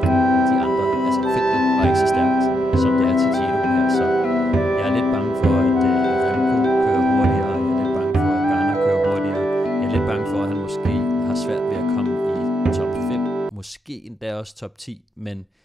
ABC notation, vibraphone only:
X:1
M:9/8
L:1/8
Q:3/8=67
K:Em
V:1 name="Vibraphone"
C2 G C G C G C G | C2 G C G B, G C G | C2 G C G C G C G | D2 B D G B, G D G |
B,2 G B, G B, G B, G |]